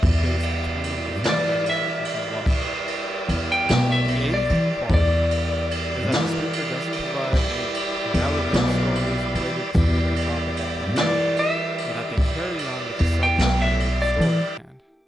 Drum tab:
RD |xxxxxxxxxxxx|xxxxxxxxxxxx|xxxxxxxxxxxx|
SD |---o-----o--|---o--o--o--|---o-----o--|
BD |o-----o-----|o-----o-----|o-----o-----|